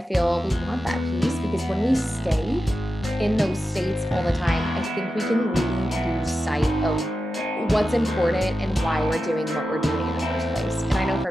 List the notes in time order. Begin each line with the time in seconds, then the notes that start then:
0.14 E2 E3, kick, closed hi-hat
0.50 G#3, kick, closed hi-hat
0.86 E2 B3, closed hi-hat
1.22 E2 E4, snare, closed hi-hat
1.58 B3, closed hi-hat
1.94 A1 G#3, closed hi-hat
2.31 G#1 G#2, kick, closed hi-hat
2.67 G#3, kick, closed hi-hat
3.03 G#1 C4, closed hi-hat
3.39 G#1 D#4, snare, closed hi-hat
3.75 C4, closed hi-hat
4.11 D#2 G#3, high tom
4.29 kick
4.45 E2 E3 G#3 B3 E4, kick, crash
4.83 G#3 B3 E4, closed hi-hat
5.17 E3 G#3 B3 E4, closed hi-hat
5.54 B1 E3 G#3 B3 E4, snare, closed hi-hat
5.90 E3 G#3 B3 E4, closed hi-hat
6.26 E2, closed hi-hat
6.61 G#1 G#2 D#3 G#3 C4 D#4, kick, closed hi-hat
6.98 G#3 C4 D#4, closed hi-hat
7.34 D#3 G#3 C4 D#4, closed hi-hat
7.69 D#2 D#3 G#3 C4 D#4, kick, snare, closed hi-hat
7.74 G#2
8.05 D#3 G#3 C4 D#4, closed hi-hat
8.41 G#1, closed hi-hat
8.76 A1 A2 E3 A3 C4 E4, kick, closed hi-hat
9.12 A3 C4 E4, closed hi-hat
9.47 E3 A3 C4, closed hi-hat
9.51 E4
9.83 E2 A2 E3 A3 C4 E4, snare, closed hi-hat
10.19 E3 A3 C4 E4, closed hi-hat
10.56 A1, closed hi-hat
10.91 C2 C3 E3 G3 C4 E4, kick, closed hi-hat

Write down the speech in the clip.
feel we want that peace because when we stay in those states all the time, I think we can really lose sight of what's important and why we're doing what we're doing in the first place. And I know for